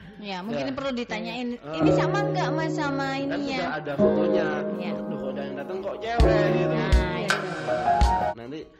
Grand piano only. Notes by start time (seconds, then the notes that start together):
1.80 D#3 D#4 F4
1.86 F#4 C#5
3.98 G#3 D#4 F#4
4.04 A#4 C5
6.18 D#3 D#4 F4
6.23 F#4 C#5
7.68 D#5 F#5
7.86 F5 G#5
8.04 F#5 A#5
8.21 D#5 F#5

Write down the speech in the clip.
Ya, mungkin Ya. perlu ditanyain. Eh. Ini sama nggak mas sama kan sudah ininya? ada fotonya Iya. kok, duh, kok ada yang datang kok cewek gitu Nah, Iya, itu. Eh, nanti